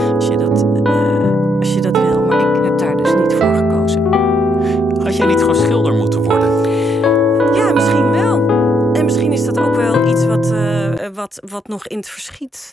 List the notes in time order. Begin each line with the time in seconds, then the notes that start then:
Already playing: A2 G#3 B3 C#4 D4 E4 G#4 B4 C5 C#5
0.51 A2 G#3 C#4
0.86 D4 B4
1.23 C3 E3 G3
1.95 C4 A4
2.32 D4 B4
3.05 E4 C5
3.41 F2 E3 A3 G4 E5
4.06 F#4
4.13 B3 G4
5.21 E4 B4
5.58 A2 C#4 G#4
6.30 C#4 A4
7.04 E4 C#5
7.40 D4 B4
7.76 A2 G#3 C#4 E4 B4
8.49 B3 G#4
9.58 D4 B4
9.94 B2 C3 E3 E4 C5